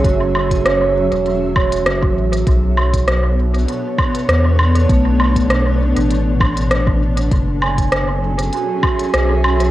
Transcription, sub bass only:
X:1
M:4/4
L:1/16
Q:"Swing 16ths" 1/4=99
K:Bdor
V:1 name="Sub bass" clef=bass
F,,,6- F,,, E,,,4- E,,, F,,,2 A,,,2 | B,,,8 z4 E,,4 | B,,,6- B,,, A,,,8- A,,, | F,,,8 z4 B,,,4 |]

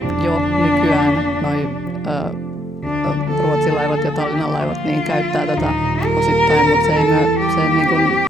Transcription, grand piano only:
X:1
M:6/8
L:1/16
Q:3/8=44
K:Bb
V:1 name="Grand piano" clef=bass
[F,,,F,,] D, F, B, D B, F,, C, F, A, C A, | D,, D, F, B, D B, D B, F, D, F, D, | [E,,,E,,] B,, G, B, C B, =E,, =E, G, B, C G |]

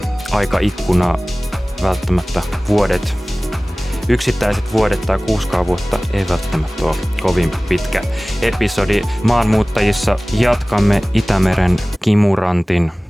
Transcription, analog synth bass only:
X:1
M:4/4
L:1/16
Q:"Swing 16ths" 1/4=120
K:F#dor
V:1 name="Analog synth bass" clef=bass
z2 E,,, E,,, z2 E,,, z3 E,,, z E,,, z B,,, z | z2 E,,, E,,, z2 E,,, z3 E,,, z E,, z F,,, z | z2 F,,, F,,, z2 F,,, z3 F,,, z F,,, z E,,, z | z2 F,,, F,,, z2 F,,, z3 F,,, z F,,, z E,,, z |
z2 F,,, F,,, z2 F,,, z3 F,,, z F,,, z E,,, z | z2 F,,, F,,, z2 F,,, z3 F,,, z F,,, z F,,, z |]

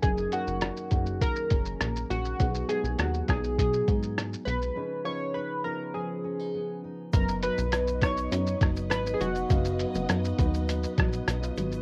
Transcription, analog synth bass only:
X:1
M:4/4
L:1/16
Q:1/4=101
K:Blyd
V:1 name="Analog synth bass" clef=bass
F,,,2 z F,,,2 z F,,,3 z F,,,2 A,,,2 A,,,2 | B,,,2 z B,,, D,,2 B,,,2 B,,2 G,,4 B,,,2 | z16 | F,,,3 B,,,4- B,,, F,,2 F,,,2 G,,,2 E,,,2 |
F,,,3 F,,, F,,2 D,,4 A,,,2 B,,,2 G,,,2 |]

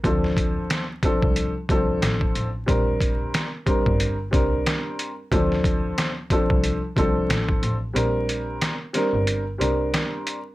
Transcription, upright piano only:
X:1
M:4/4
L:1/8
Q:"Swing 16ths" 1/4=91
K:Dm
V:1 name="Upright piano"
[F,CDA]2 z [F,CDA] z [F,CDA]2 z | [G,CDB]2 z [G,CDB] z [G,CDB]2 z | [F,CDA]2 z [F,CDA] z [F,CDA]2 z | [G,CDB]2 z [G,CDB] z [G,CDB]2 z |]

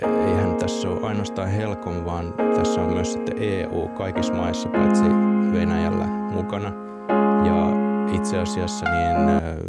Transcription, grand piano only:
X:1
M:4/4
L:1/8
Q:1/4=102
K:Ab
V:1 name="Grand piano"
[B,CEA]8 | [B,CEA]6 [B,CEB]2 | [A,CFA]8 | [A,DFA]6- [A,DFA] [A,DFA] |]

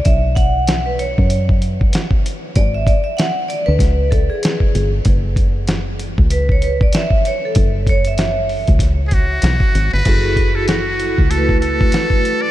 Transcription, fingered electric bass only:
X:1
M:4/4
L:1/16
Q:"Swing 16ths" 1/4=96
K:F#m
V:1 name="Fingered electric bass" clef=bass
B,,,6- B,,, F,,4- F,, z4 | G,,,3 z4 D,, C,,4 z2 =G,,,2 | F,,,6- F,,, C,,4- C,, z4 | F,,,6- F,,, C,,4- C,, B,,, z G,,, =G,,, |
F,,,6- F,,, C,,4- C,, z4 |]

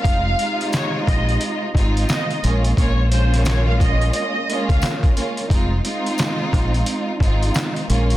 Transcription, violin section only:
X:1
M:4/4
L:1/16
Q:"Swing 16ths" 1/4=88
K:Fm
V:1 name="Violin section"
f4 d2 e3 z3 e2 z2 | d2 c2 d f e2 e3 f z4 | z16 |]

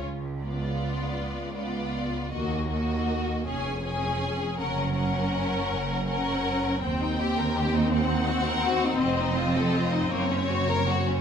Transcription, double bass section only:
X:1
M:6/8
L:1/8
Q:3/8=53
K:F#
V:1 name="Double bass section" clef=bass
C,,3 C,,3 | D,,3 E,,,3 | F,,,3 F,,,3 | [K:Cdor] E,,6 |
F,,,3 _G,,,3 |]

